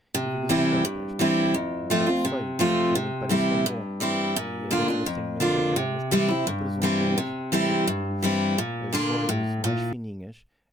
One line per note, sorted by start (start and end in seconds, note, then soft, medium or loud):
0.14 0.81 C3 medium
0.49 0.83 E3 medium
0.49 0.83 G3 medium
0.49 0.83 C4 medium
0.49 0.84 E4 medium
0.85 1.51 G2 medium
1.19 1.53 E3 medium
1.19 1.53 G3 medium
1.19 1.54 C4 medium
1.19 1.54 E4 medium
1.54 2.21 F2 medium
1.90 2.07 F3 medium
1.90 2.08 A3 medium
1.90 2.08 C4 medium
1.90 2.05 F4 medium
2.06 2.25 C4 soft
2.06 2.24 F4 medium
2.25 2.92 C3 medium
2.59 2.93 F3 medium
2.59 2.94 A3 medium
2.59 2.94 C4 medium
2.59 2.94 F4 loud
2.95 3.62 C3 medium
3.29 3.63 E3 medium
3.29 3.64 G3 medium
3.29 3.64 C4 medium
3.29 3.64 E4 medium
3.66 4.33 G2 medium
4.00 4.34 E3 medium
4.00 4.34 G3 medium
4.00 4.35 C4 medium
4.00 4.35 E4 medium
4.36 5.03 A#2 loud
4.71 4.88 D3 medium
4.71 4.88 A#3 medium
4.71 4.89 D4 medium
4.71 4.87 F4 medium
4.88 5.06 D4 soft
4.88 5.05 F4 medium
5.06 5.73 F2 medium
5.40 5.74 D3 medium
5.40 5.75 A#3 medium
5.40 5.75 D4 medium
5.40 5.75 F4 medium
5.76 6.43 C3 medium
6.11 6.29 E3 medium
6.11 6.29 G3 medium
6.11 6.29 C4 medium
6.11 6.27 E4 loud
6.28 6.47 C4 soft
6.28 6.46 E4 medium
6.47 7.14 G2 medium
6.82 7.15 E3 medium
6.82 7.16 G3 medium
6.82 7.16 C4 medium
6.82 7.17 E4 medium
7.18 7.84 C3 medium
7.52 7.86 E3 medium
7.52 7.86 G3 medium
7.52 7.86 C4 medium
7.52 7.87 E4 loud
7.87 8.54 G2 medium
8.22 8.56 E3 medium
8.22 8.57 G3 medium
8.22 8.57 C4 medium
8.22 8.57 E4 loud
8.58 9.25 A#2 medium
8.93 9.26 D3 medium
8.93 9.27 A#3 medium
8.93 9.27 D4 loud
8.93 9.27 F4 medium
9.29 9.62 A2 medium
9.64 9.93 A#2 medium